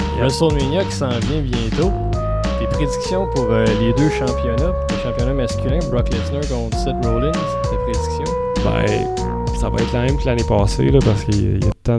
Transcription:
Already playing: A#4 A#5
0.00 D2, snare
0.29 closed hi-hat
0.50 kick, closed hi-hat
0.60 G2, snare, closed hi-hat
0.80 snare
0.91 closed hi-hat
1.11 snare
1.22 G1, snare, closed hi-hat
1.53 snare, open hi-hat
1.72 snare
1.82 G#1 F4 F5, kick, closed hi-hat
2.13 D#5 D#6, kick, closed hi-hat
2.43 B1 C#5 C#6, snare, closed hi-hat
2.73 B4 B5, kick, closed hi-hat
2.99 A4
3.04 A#1 A#4 A#5, closed hi-hat
3.34 B4 B5, closed hi-hat
3.66 G#1, snare, closed hi-hat
3.94 C2 G#4 G#5, open hi-hat
4.26 C#2 C#5 C#6, closed hi-hat
4.58 kick, closed hi-hat
4.89 E1, snare, closed hi-hat
5.19 kick, closed hi-hat
5.49 F#1, closed hi-hat
5.69 kick
5.81 closed hi-hat
5.99 kick
6.11 E2, snare, closed hi-hat
6.42 A#1, open hi-hat
6.72 B1 F4 F5, kick, closed hi-hat
7.03 D#5 D#6, kick, closed hi-hat
7.34 A#1 C#5 C#6, snare, closed hi-hat
7.64 B4 B5, kick, closed hi-hat
7.94 D#2 A#4 A#5, closed hi-hat
8.25 B1 B4 B5, closed hi-hat
8.56 A#1, snare, closed hi-hat
8.86 A1 F#4 F#5, open hi-hat
9.17 A#1 A#4 A#5, closed hi-hat
9.47 kick, closed hi-hat
9.78 C#2, snare, closed hi-hat
10.08 kick, closed hi-hat
10.39 D#2, closed hi-hat
10.59 kick
10.71 closed hi-hat
10.88 kick
11.01 C#2, snare, closed hi-hat
11.32 closed hi-hat
11.62 G#1 C5 C6, kick, closed hi-hat

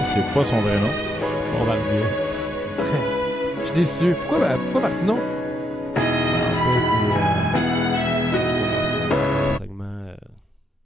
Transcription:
Already playing: B2 D#3 F#3 G#3 D#4 F#4 G#4 B4 F#5
0.43 D#4 G#4 B4 D#5
1.21 D#4 G#4 B4 C#5
1.61 D#4 G#4 B4
2.00 D#4 G#4 C#5
2.78 C#3 G#3 C#4 E4 B4
3.57 C#4 E4 G#4 C#5
4.36 B2 C#3 F#3 C#4 D#4 B4
4.76 C#4 D#4 G#4
5.16 C#4 D#4 B4
5.96 E1 B2 E3 G#3 B3 D#4 E4 G#4 D#5
6.57 B5
6.75 D#4 E4 F#4
7.15 E1 G#5
7.53 E1 B3 E4 G#4 F#5
7.97 E5
8.32 D#4 E4 F#4 D#5
9.10 C#2 G#2 C#3 G#3 C#4 E4 B4 C#5

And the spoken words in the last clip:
C'est pas son vrai nom. Bombardier. Je suis déçu. Pourquoi, ben, pourquoi Martineau? Ben, en fait, c'est euh, quand j'ai commencé mon bac en enseignement, euh,